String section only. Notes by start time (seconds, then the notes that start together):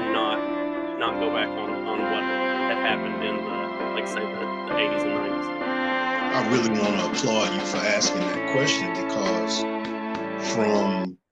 1.06 G4 C5 F5 C6
2.89 E5
4.70 D4 A4 F5
8.35 C#4 A4 E5 A5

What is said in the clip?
not not go back on on what had happened in the like say the the 80s and 90s I really want to applaud you for asking that question because from